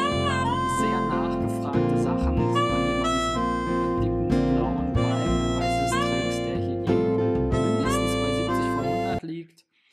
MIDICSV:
0, 0, Header, 1, 4, 480
1, 0, Start_track
1, 0, Tempo, 642398
1, 1296, Time_signature, 4, 2, 24, 8
1, 6864, End_track
2, 0, Start_track
2, 0, Title_t, "Harmonica"
2, 0, Program_c, 0, 22
2, 0, Note_on_c, 0, 74, 101
2, 308, Note_off_c, 0, 74, 0
2, 334, Note_on_c, 0, 72, 100
2, 1026, Note_off_c, 0, 72, 0
2, 1781, Note_on_c, 0, 70, 85
2, 1891, Note_off_c, 0, 70, 0
2, 1906, Note_on_c, 0, 74, 99
2, 2237, Note_off_c, 0, 74, 0
2, 2271, Note_on_c, 0, 76, 116
2, 2519, Note_on_c, 0, 72, 94
2, 2531, Note_off_c, 0, 76, 0
2, 2988, Note_off_c, 0, 72, 0
2, 3706, Note_on_c, 0, 74, 87
2, 3821, Note_on_c, 0, 76, 98
2, 3832, Note_off_c, 0, 74, 0
2, 4179, Note_off_c, 0, 76, 0
2, 4187, Note_on_c, 0, 77, 115
2, 4405, Note_off_c, 0, 77, 0
2, 4424, Note_on_c, 0, 74, 94
2, 4870, Note_off_c, 0, 74, 0
2, 5611, Note_on_c, 0, 76, 88
2, 5836, Note_off_c, 0, 76, 0
2, 5865, Note_on_c, 0, 74, 100
2, 6309, Note_off_c, 0, 74, 0
2, 6340, Note_on_c, 0, 72, 98
2, 6579, Note_on_c, 0, 77, 110
2, 6590, Note_off_c, 0, 72, 0
2, 6864, Note_off_c, 0, 77, 0
2, 6864, End_track
3, 0, Start_track
3, 0, Title_t, "Steel-string acoustic guitar"
3, 0, Program_c, 1, 25
3, 0, Note_on_c, 1, 55, 57
3, 0, Note_on_c, 1, 57, 69
3, 0, Note_on_c, 1, 60, 66
3, 0, Note_on_c, 1, 65, 68
3, 84, Note_off_c, 1, 65, 0
3, 92, Note_off_c, 1, 55, 0
3, 93, Note_on_c, 1, 65, 56
3, 94, Note_off_c, 1, 60, 0
3, 96, Note_off_c, 1, 57, 0
3, 103, Note_on_c, 1, 60, 49
3, 110, Note_on_c, 1, 57, 47
3, 116, Note_on_c, 1, 55, 48
3, 575, Note_off_c, 1, 65, 0
3, 578, Note_on_c, 1, 65, 59
3, 583, Note_off_c, 1, 57, 0
3, 583, Note_off_c, 1, 60, 0
3, 586, Note_off_c, 1, 55, 0
3, 586, Note_on_c, 1, 60, 50
3, 594, Note_on_c, 1, 57, 48
3, 604, Note_on_c, 1, 55, 45
3, 810, Note_off_c, 1, 55, 0
3, 817, Note_off_c, 1, 65, 0
3, 819, Note_off_c, 1, 57, 0
3, 819, Note_on_c, 1, 55, 58
3, 821, Note_off_c, 1, 60, 0
3, 828, Note_on_c, 1, 57, 62
3, 837, Note_on_c, 1, 60, 68
3, 841, Note_on_c, 1, 65, 74
3, 1290, Note_on_c, 1, 46, 83
3, 1292, Note_on_c, 1, 50, 84
3, 1293, Note_off_c, 1, 55, 0
3, 1296, Note_on_c, 1, 53, 94
3, 1297, Note_off_c, 1, 57, 0
3, 1300, Note_on_c, 1, 58, 99
3, 1303, Note_off_c, 1, 60, 0
3, 1304, Note_off_c, 1, 65, 0
3, 1306, Note_on_c, 1, 60, 90
3, 1307, Note_on_c, 1, 65, 109
3, 1517, Note_off_c, 1, 65, 0
3, 1526, Note_off_c, 1, 60, 0
3, 1526, Note_on_c, 1, 65, 61
3, 1534, Note_off_c, 1, 46, 0
3, 1534, Note_off_c, 1, 50, 0
3, 1535, Note_on_c, 1, 60, 57
3, 1536, Note_off_c, 1, 53, 0
3, 1537, Note_off_c, 1, 58, 0
3, 1546, Note_on_c, 1, 58, 51
3, 1553, Note_on_c, 1, 53, 47
3, 1760, Note_off_c, 1, 53, 0
3, 1769, Note_on_c, 1, 53, 62
3, 1770, Note_off_c, 1, 58, 0
3, 1772, Note_off_c, 1, 65, 0
3, 1776, Note_off_c, 1, 60, 0
3, 1779, Note_on_c, 1, 58, 62
3, 1786, Note_on_c, 1, 60, 63
3, 1793, Note_on_c, 1, 65, 68
3, 2004, Note_off_c, 1, 65, 0
3, 2013, Note_off_c, 1, 53, 0
3, 2013, Note_on_c, 1, 65, 55
3, 2016, Note_off_c, 1, 60, 0
3, 2018, Note_off_c, 1, 58, 0
3, 2025, Note_on_c, 1, 60, 57
3, 2032, Note_on_c, 1, 58, 55
3, 2041, Note_on_c, 1, 53, 46
3, 2492, Note_off_c, 1, 65, 0
3, 2495, Note_on_c, 1, 65, 59
3, 2503, Note_off_c, 1, 58, 0
3, 2503, Note_off_c, 1, 60, 0
3, 2506, Note_on_c, 1, 60, 50
3, 2511, Note_on_c, 1, 58, 51
3, 2521, Note_off_c, 1, 53, 0
3, 2524, Note_on_c, 1, 53, 45
3, 2730, Note_off_c, 1, 53, 0
3, 2736, Note_off_c, 1, 65, 0
3, 2739, Note_on_c, 1, 53, 70
3, 2740, Note_off_c, 1, 58, 0
3, 2742, Note_off_c, 1, 60, 0
3, 2749, Note_on_c, 1, 58, 59
3, 2755, Note_on_c, 1, 60, 65
3, 2766, Note_on_c, 1, 65, 62
3, 3211, Note_on_c, 1, 46, 93
3, 3213, Note_off_c, 1, 58, 0
3, 3215, Note_on_c, 1, 50, 95
3, 3217, Note_off_c, 1, 53, 0
3, 3220, Note_on_c, 1, 53, 98
3, 3222, Note_on_c, 1, 58, 93
3, 3223, Note_off_c, 1, 60, 0
3, 3226, Note_on_c, 1, 60, 100
3, 3229, Note_off_c, 1, 65, 0
3, 3232, Note_on_c, 1, 65, 95
3, 3449, Note_off_c, 1, 65, 0
3, 3454, Note_off_c, 1, 46, 0
3, 3456, Note_off_c, 1, 50, 0
3, 3457, Note_off_c, 1, 60, 0
3, 3458, Note_off_c, 1, 53, 0
3, 3458, Note_on_c, 1, 65, 63
3, 3459, Note_off_c, 1, 58, 0
3, 3466, Note_on_c, 1, 60, 60
3, 3472, Note_on_c, 1, 58, 54
3, 3483, Note_on_c, 1, 53, 50
3, 3681, Note_off_c, 1, 53, 0
3, 3690, Note_on_c, 1, 53, 59
3, 3691, Note_off_c, 1, 58, 0
3, 3698, Note_off_c, 1, 65, 0
3, 3700, Note_on_c, 1, 58, 62
3, 3702, Note_off_c, 1, 60, 0
3, 3712, Note_on_c, 1, 60, 70
3, 3719, Note_on_c, 1, 65, 69
3, 3925, Note_off_c, 1, 65, 0
3, 3932, Note_off_c, 1, 60, 0
3, 3933, Note_off_c, 1, 53, 0
3, 3934, Note_on_c, 1, 65, 58
3, 3939, Note_off_c, 1, 58, 0
3, 3941, Note_on_c, 1, 60, 51
3, 3953, Note_on_c, 1, 58, 51
3, 3959, Note_on_c, 1, 53, 46
3, 4410, Note_off_c, 1, 65, 0
3, 4413, Note_on_c, 1, 65, 52
3, 4421, Note_off_c, 1, 58, 0
3, 4421, Note_off_c, 1, 60, 0
3, 4424, Note_on_c, 1, 60, 48
3, 4430, Note_on_c, 1, 58, 50
3, 4438, Note_off_c, 1, 53, 0
3, 4441, Note_on_c, 1, 53, 50
3, 4640, Note_off_c, 1, 53, 0
3, 4649, Note_on_c, 1, 53, 61
3, 4650, Note_off_c, 1, 58, 0
3, 4654, Note_off_c, 1, 65, 0
3, 4659, Note_on_c, 1, 58, 73
3, 4660, Note_off_c, 1, 60, 0
3, 4668, Note_on_c, 1, 60, 66
3, 4673, Note_on_c, 1, 65, 67
3, 5131, Note_on_c, 1, 45, 88
3, 5135, Note_off_c, 1, 53, 0
3, 5136, Note_on_c, 1, 53, 88
3, 5137, Note_off_c, 1, 58, 0
3, 5138, Note_on_c, 1, 55, 97
3, 5144, Note_off_c, 1, 60, 0
3, 5145, Note_on_c, 1, 60, 93
3, 5147, Note_off_c, 1, 65, 0
3, 5147, Note_on_c, 1, 65, 96
3, 5150, Note_on_c, 1, 69, 106
3, 5357, Note_off_c, 1, 69, 0
3, 5366, Note_on_c, 1, 69, 64
3, 5370, Note_off_c, 1, 65, 0
3, 5373, Note_off_c, 1, 45, 0
3, 5376, Note_off_c, 1, 53, 0
3, 5377, Note_off_c, 1, 55, 0
3, 5377, Note_off_c, 1, 60, 0
3, 5379, Note_on_c, 1, 65, 52
3, 5386, Note_on_c, 1, 60, 49
3, 5393, Note_on_c, 1, 55, 46
3, 5601, Note_off_c, 1, 55, 0
3, 5610, Note_on_c, 1, 55, 67
3, 5611, Note_off_c, 1, 69, 0
3, 5613, Note_off_c, 1, 60, 0
3, 5617, Note_off_c, 1, 65, 0
3, 5622, Note_on_c, 1, 60, 67
3, 5627, Note_on_c, 1, 65, 67
3, 5633, Note_on_c, 1, 69, 77
3, 5839, Note_off_c, 1, 69, 0
3, 5848, Note_off_c, 1, 65, 0
3, 5848, Note_on_c, 1, 69, 53
3, 5852, Note_off_c, 1, 55, 0
3, 5857, Note_on_c, 1, 65, 58
3, 5858, Note_off_c, 1, 60, 0
3, 5869, Note_on_c, 1, 60, 52
3, 5872, Note_on_c, 1, 55, 51
3, 6320, Note_off_c, 1, 69, 0
3, 6329, Note_on_c, 1, 69, 55
3, 6330, Note_off_c, 1, 65, 0
3, 6339, Note_on_c, 1, 65, 58
3, 6345, Note_off_c, 1, 60, 0
3, 6348, Note_on_c, 1, 60, 48
3, 6349, Note_off_c, 1, 55, 0
3, 6352, Note_on_c, 1, 55, 46
3, 6565, Note_off_c, 1, 55, 0
3, 6571, Note_off_c, 1, 69, 0
3, 6572, Note_off_c, 1, 60, 0
3, 6574, Note_on_c, 1, 55, 66
3, 6576, Note_off_c, 1, 65, 0
3, 6581, Note_on_c, 1, 60, 64
3, 6590, Note_on_c, 1, 65, 63
3, 6599, Note_on_c, 1, 69, 75
3, 6864, Note_off_c, 1, 55, 0
3, 6864, Note_off_c, 1, 60, 0
3, 6864, Note_off_c, 1, 65, 0
3, 6864, Note_off_c, 1, 69, 0
3, 6864, End_track
4, 0, Start_track
4, 0, Title_t, "Upright bass"
4, 0, Program_c, 2, 32
4, 85, Note_on_c, 2, 29, 95
4, 1022, Note_off_c, 2, 29, 0
4, 1049, Note_on_c, 2, 33, 80
4, 1249, Note_off_c, 2, 33, 0
4, 1294, Note_on_c, 2, 34, 102
4, 1590, Note_off_c, 2, 34, 0
4, 1651, Note_on_c, 2, 38, 80
4, 1752, Note_off_c, 2, 38, 0
4, 1771, Note_on_c, 2, 46, 98
4, 1970, Note_off_c, 2, 46, 0
4, 2012, Note_on_c, 2, 34, 84
4, 2945, Note_off_c, 2, 34, 0
4, 2970, Note_on_c, 2, 33, 86
4, 3170, Note_off_c, 2, 33, 0
4, 3210, Note_on_c, 2, 34, 102
4, 3508, Note_off_c, 2, 34, 0
4, 3570, Note_on_c, 2, 38, 81
4, 3672, Note_off_c, 2, 38, 0
4, 3696, Note_on_c, 2, 46, 94
4, 3893, Note_off_c, 2, 46, 0
4, 3931, Note_on_c, 2, 34, 103
4, 4863, Note_off_c, 2, 34, 0
4, 4894, Note_on_c, 2, 31, 88
4, 5091, Note_off_c, 2, 31, 0
4, 5132, Note_on_c, 2, 33, 110
4, 5428, Note_off_c, 2, 33, 0
4, 5493, Note_on_c, 2, 36, 90
4, 5592, Note_off_c, 2, 36, 0
4, 5618, Note_on_c, 2, 45, 101
4, 5813, Note_off_c, 2, 45, 0
4, 5853, Note_on_c, 2, 33, 96
4, 6782, Note_off_c, 2, 33, 0
4, 6813, Note_on_c, 2, 31, 85
4, 6864, Note_off_c, 2, 31, 0
4, 6864, End_track
0, 0, End_of_file